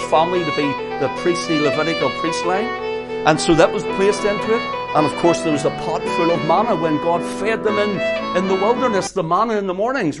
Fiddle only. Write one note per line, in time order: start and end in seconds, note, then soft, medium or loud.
0.03 0.08 B4 medium
0.08 0.37 B4 medium
0.35 0.64 C#5 loud
0.63 0.80 B4 medium
0.78 0.92 A4 medium
0.91 1.08 G4 medium
1.06 1.19 B4 medium
1.17 1.44 C#5 medium
1.45 1.66 D5 loud
1.64 1.75 E5 medium
1.73 2.02 D5 loud
2.01 2.29 C#5 medium
2.27 2.45 B4 loud
2.43 2.56 A4 medium
2.55 2.79 F#4 medium
2.80 3.05 A4 medium
3.08 3.33 A4 medium
3.33 3.64 G4 medium
3.62 3.82 A4 medium
3.82 3.91 A4 medium
3.90 4.13 B4 medium
4.11 4.20 D5 medium
4.19 4.41 C#5 medium
4.39 4.46 B4 medium
4.44 4.75 C#5 medium
4.73 4.87 B4 medium
4.87 4.96 B4 medium
4.97 5.11 B4 loud
5.13 5.24 D5 medium
5.25 5.39 E5 medium
5.41 5.54 E5 medium
5.53 5.80 F#4 medium
5.78 5.99 A4 medium
6.00 6.08 A4 medium
6.07 6.30 B4 medium
6.29 6.36 D5 medium
6.34 6.58 C#5 medium
6.57 6.61 B4 medium
6.62 7.38 B4 medium
7.68 7.93 C#5 medium
7.96 8.18 E5 loud
8.16 8.20 D5 medium
8.20 8.41 C#5 medium
8.43 8.50 D5 medium
8.48 8.74 C#5 medium
8.75 9.01 B4 medium
9.01 9.07 G4 medium